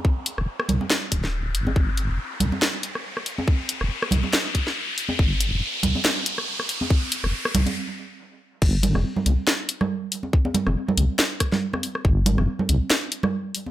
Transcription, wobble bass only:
X:1
M:4/4
L:1/16
Q:"Swing 16ths" 1/4=140
K:Cdor
V:1 name="Wobble bass" clef=bass
z3 F,,, z2 C,, z3 D,,,4 G,,,2 | G,,,3 F,,, z2 C,, z8 z | z3 F,,, z2 C,, z8 z | G,,,3 F,,, z2 C,, z8 z |
z3 F,,, z2 C,, z8 z | G,,,3 F,,, z2 C,, z8 z | z3 F,,, z2 C,, z8 z | G,,,3 F,,, z2 C,, z8 z |]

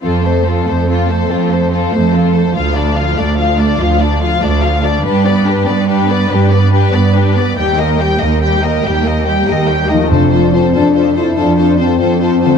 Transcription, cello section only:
X:1
M:12/8
L:1/8
Q:3/8=95
K:Flyd
V:1 name="Cello section" clef=bass
F,,3 F,,3 F,,3 F,,3 | D,,3 D,,3 D,,3 D,,3 | G,,3 G,,3 G,,3 G,,3 | _E,,3 E,,3 E,,3 E,,3 |
F,,3 F,,3 F,,3 F,,3 |]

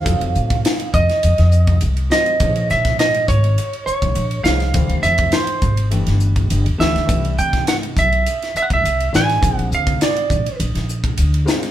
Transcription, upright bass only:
X:1
M:4/4
L:1/16
Q:1/4=103
K:Bbm
V:1 name="Upright bass" clef=bass
F,, F,, =A,,2 z2 F,, z F,, F,,3 C,,2 z2 | B,,,2 B,,4 A,,,2 z3 B,,, B,,,2 C,,2 | =D,, D,, F,,2 z2 A,,,2 =G,,, G,,,3 G,,, =E,, D,, _D,, | C,,2 C,4 =B,,,2 z3 C,, C,,2 =A,,,2 |
B,,, B,,, =D,,2 z2 B,,, z B,,, B,,,3 D,,2 z2 |]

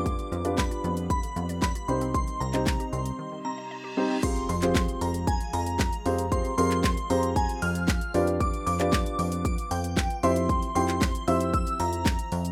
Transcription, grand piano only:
X:1
M:4/4
L:1/16
Q:1/4=115
K:Fm
V:1 name="Grand piano"
[=DFG=B]2 z [DFGB]6 z4 z [CEGc]2- | [CEGc]2 z [CEGc]6 z4 z [CEGc] z | [CFGAc]2 z [CFGAc]6 z4 z [CFGAc] z | [CFGAc] z [CFGAB]3 z [CFGAc]6 z2 [=DFG=B=d]2- |
[=DFG=B=d]2 z [DFGBd]6 z4 z [C=EGc=e]2- | [C=EGc=e] z [CEGcg]3 z [CEGce]6 z4 |]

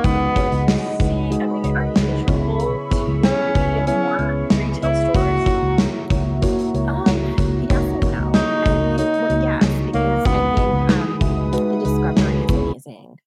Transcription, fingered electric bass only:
X:1
M:4/4
L:1/16
Q:1/4=94
K:G#m
V:1 name="Fingered electric bass" clef=bass
C,,2 z C,,2 z C,,3 z C,,2 C,,2 C,,2- | C,,2 z C,,2 z C,,3 z C,,2 C,,2 C,,2 | C,,2 z C,,2 z C,,3 z C,,2 C,,2 C,,2 | C,,2 z C,,2 z C,,3 z C,,2 C,,2 C,,2 |
C,,2 z C,,2 z C,,3 z C,,2 C,,2 C,,2 |]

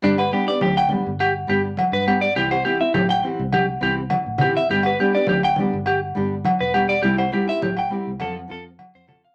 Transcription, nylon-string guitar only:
X:1
M:4/4
L:1/16
Q:1/4=103
K:Gmix
V:1 name="Nylon-string guitar"
[G,DG] z [G,B,DG] [B,DG] z2 [G,B,DG] z3 [G,B,DG] z3 [G,B,DG] z | [E,CEG] z [E,CEG] [CE] z2 [E,CEG] z3 [E,CEG] z3 [E,CEG] z | [G,B,DG] z [G,B,DG] [B,DG] z2 [G,B,DG] z3 [G,B,DG] z3 [G,B,DG] z | [G,CEG] z [G,CEG] [CEG] z2 [G,CEG] z [F,CFA] z [F,CFA] z3 [F,CFA] z |]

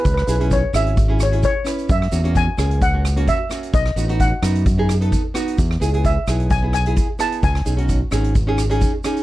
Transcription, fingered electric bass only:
X:1
M:4/4
L:1/8
Q:"Swing 16ths" 1/4=130
K:C#m
V:1 name="Fingered electric bass" clef=bass
C,, B,,,2 G,,,4 z | F,, E,,2 C,,4 z | B,,, A,,,2 F,,4 z | E,, C,,2 B,,,4 z |
C,, B,,,2 G,,,4 z |]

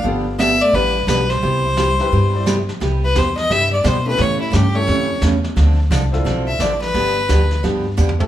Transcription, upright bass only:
X:1
M:4/4
L:1/8
Q:"Swing" 1/4=174
K:C
V:1 name="Upright bass" clef=bass
G,,,4 A,,,2 B,,,2 | C,,4 G,,4 | C,,2 E,,2 G,,2 B,,2 | A,,2 G,,2 F,,2 E,,2 |
D,,2 C,,2 B,,,2 A,,,2 | G,,,2 D,,2 G,,2 E,,2 |]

